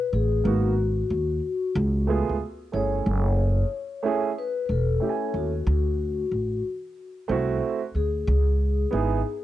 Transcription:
0.13 0.41 A1 medium
0.13 0.47 G#4 medium
0.44 1.01 G#1 loud
0.44 0.70 A#3 medium
0.44 0.71 B3 medium
0.44 0.71 D#4 medium
0.44 0.72 F#4 medium
0.44 1.72 F#4 medium
1.10 1.38 D#2 medium
1.75 2.22 C#2 loud
2.07 2.33 A3 medium
2.07 2.34 B3 medium
2.07 2.34 F4 medium
2.07 2.35 G#4 medium
2.29 2.39 C#2 medium
2.72 3.02 G1 medium
2.72 3.66 A3 medium
2.72 3.67 C#4 medium
2.72 3.67 E4 medium
2.72 3.68 G#4 medium
2.72 4.33 C#5 medium
3.06 3.63 F#1 medium
4.03 4.29 A3 medium
4.03 4.30 C#4 medium
4.03 4.30 E4 medium
4.03 4.31 G#4 medium
4.38 4.65 B4 medium
4.66 4.97 E1 medium
4.66 4.70 B4 medium
4.71 5.37 A4 medium
5.00 5.50 A3 medium
5.00 5.51 C#4 medium
5.00 5.51 E4 medium
5.00 5.11 G4 medium
5.09 5.55 G#5 medium
5.34 5.62 D#2 medium
5.34 6.61 F#4 medium
5.67 6.23 D2 loud
6.32 6.60 A1 medium
7.28 7.58 C2 medium
7.28 7.79 A3 medium
7.28 7.79 C4 medium
7.28 7.80 E4 medium
7.28 7.80 F#4 medium
7.95 8.23 D2 medium
7.95 9.43 G#4 medium
8.27 8.84 C#2 loud
8.91 9.21 G#1 medium
8.91 9.18 B3 medium
8.91 9.18 D#4 medium
8.91 9.19 E4 medium
8.91 9.19 G#4 medium

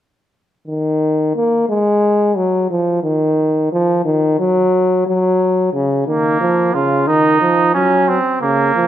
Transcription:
0.68 1.32 D#3 medium
1.35 1.69 A#3 medium
1.69 2.38 G#3 medium
2.37 2.70 F#3 medium
2.70 3.03 F3 medium
3.03 3.70 D#3 medium
3.72 4.04 F3 medium
4.05 4.38 D#3 medium
4.39 5.05 F#3 medium
5.06 5.72 F#3 medium
5.73 6.06 C#3 medium
6.07 6.40 D#3 soft
6.07 6.76 A#3 medium
6.41 6.73 F3 medium
6.74 7.09 C#3 medium
6.74 7.07 F4 medium
7.07 7.41 D#3 medium
7.07 7.73 D#4 medium
7.41 7.74 F3 medium
7.74 8.18 F#3 medium
7.74 8.10 C#4 medium
8.08 8.40 C4 medium
8.41 8.73 C#3 medium
8.41 8.87 A#3 medium
8.75 8.87 F3 medium

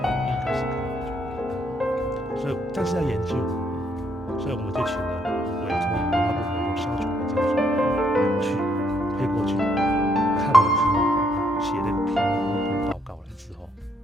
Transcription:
0.04 0.46 C2 soft
0.04 0.47 F#5 medium
0.47 1.31 A#3 soft
0.47 1.31 C4 soft
0.47 1.32 G#4 soft
0.47 1.80 E5 medium
1.38 2.25 A#3 soft
1.38 2.25 C4 soft
1.38 2.26 G#4 soft
1.80 2.78 C5 medium
2.29 2.75 A#3 soft
2.29 2.74 C4 soft
2.29 2.75 G#4 soft
2.77 3.27 F2 soft
2.77 4.76 A4 medium
3.29 4.24 A3 soft
3.29 4.24 C4 soft
3.29 4.25 E4 soft
3.29 4.25 G4 soft
4.27 5.22 A3 soft
4.27 5.23 C4 soft
4.27 5.23 E4 soft
4.27 5.23 G4 soft
4.75 5.26 D#5 medium
4.75 5.69 A5 soft
4.80 5.70 C6 soft
4.80 5.72 E6 soft
4.86 5.73 G6 soft
5.25 5.69 A3 soft
5.25 5.69 C4 soft
5.25 5.69 E4 soft
5.25 5.69 G4 soft
5.25 5.72 F5 medium
5.70 8.15 F2 soft
5.70 6.14 G5 medium
5.94 6.28 D4 soft
6.13 6.49 F4 soft
6.13 7.39 F5 medium
6.36 6.70 D4 soft
6.58 6.91 F4 soft
6.78 7.11 D4 soft
6.99 7.32 A3 soft
7.20 7.52 C4 soft
7.37 7.71 D4 soft
7.37 7.58 C5 medium
7.57 7.90 A3 soft
7.57 7.78 D5 medium
7.78 8.11 C4 soft
7.78 7.99 C5 medium
7.98 8.19 D4 soft
7.98 8.18 A4 medium
8.15 10.54 G2 soft
8.15 9.60 B4 medium
8.37 8.71 D4 soft
8.59 8.92 F4 soft
8.79 9.13 D4 soft
9.00 9.33 F4 soft
9.19 9.53 D4 soft
9.40 9.72 G3 soft
9.59 9.91 A3 soft
9.59 9.80 E5 medium
9.77 10.10 D4 soft
9.77 10.17 G5 medium
9.98 10.30 G3 soft
10.16 10.50 A3 soft
10.16 10.57 A5 medium
10.36 10.58 D4 soft
10.55 12.91 A#1 soft
10.55 10.97 C6 medium
10.77 11.11 D4 soft
10.94 11.30 F4 soft
10.94 12.16 A#5 medium
11.17 11.50 D4 soft
11.37 11.70 F4 soft
11.56 11.89 D4 soft
11.77 12.09 G3 soft
11.97 12.29 A#3 soft
12.16 12.49 D4 soft
12.16 12.92 F5 medium
12.37 12.69 G3 soft
12.54 12.87 A#3 soft
12.72 12.92 D4 soft

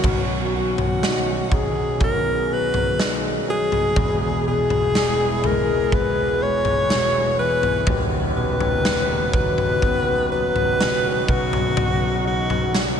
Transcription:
0.00 3.92 B1 medium
0.00 2.00 B2 medium
0.00 3.93 C#4 medium
0.00 0.54 F#4 medium
0.00 1.97 F#4 medium
0.00 kick loud
0.04 7.84 B2 medium
0.04 3.94 D#3 medium
0.04 3.93 F#3 medium
0.04 floor tom loud
0.04 crash medium
0.52 1.51 F#3 soft
0.52 1.55 F#4 medium
0.78 floor tom medium
1.02 2.95 D#4 medium
1.02 snare loud
1.52 2.49 F#3 medium
1.52 2.01 G#4 medium
1.52 kick medium
1.52 floor tom medium
2.00 3.93 B2 medium
2.00 7.84 G#4 medium
2.00 2.54 A#4 medium
2.00 kick medium
2.00 floor tom medium
2.50 3.47 F#3 medium
2.50 3.22 B4 loud
2.74 floor tom medium
2.99 3.93 D#4 medium
2.99 snare loud
3.48 3.95 F#3 medium
3.48 4.43 G#4 loud
3.72 floor tom medium
3.96 7.84 E1 medium
3.96 7.84 E2 medium
3.96 7.84 E3 medium
3.96 7.84 G#3 medium
3.96 7.84 E4 medium
3.96 kick loud
3.96 floor tom loud
4.46 6.38 B2 medium
4.46 5.48 G#4 loud
4.70 floor tom medium
4.95 6.87 E3 medium
4.95 snare loud
5.44 6.41 G#3 medium
5.44 5.96 A#4 loud
5.44 floor tom medium
5.92 7.84 B3 medium
5.92 6.44 B4 loud
5.92 kick medium
5.92 floor tom medium
6.42 7.84 G#3 medium
6.42 7.39 C#5 loud
6.65 floor tom medium
6.90 7.86 B2 medium
6.90 snare loud
7.39 7.86 E3 medium
7.39 8.06 B4 loud
7.63 floor tom medium
7.87 11.25 D#1 medium
7.87 11.25 D#2 medium
7.87 12.99 C#3 medium
7.87 12.99 F#3 medium
7.87 12.99 B3 medium
7.87 12.99 D#4 medium
7.87 12.99 F#4 medium
7.87 kick loud
7.87 floor tom loud
8.36 10.27 B2 medium
8.36 9.30 B4 loud
8.61 floor tom medium
8.83 10.75 D#3 medium
8.83 snare loud
9.32 10.30 F#3 medium
9.32 10.28 B4 loud
9.32 kick loud
9.32 floor tom medium
9.58 floor tom medium
9.82 11.24 B3 medium
9.82 kick medium
9.82 floor tom medium
10.31 11.25 F#3 medium
10.31 11.32 B4 loud
10.56 floor tom medium
10.81 11.27 B2 medium
10.81 snare loud
11.28 12.99 B1 medium
11.28 12.99 B2 medium
11.28 12.27 F#4 loud
11.28 kick loud
11.53 floor tom medium
11.77 12.72 F#3 medium
11.77 floor tom loud
12.25 12.99 D#4 medium
12.25 12.93 F#4 loud
12.50 floor tom medium
12.74 12.99 F#3 medium
12.74 snare loud

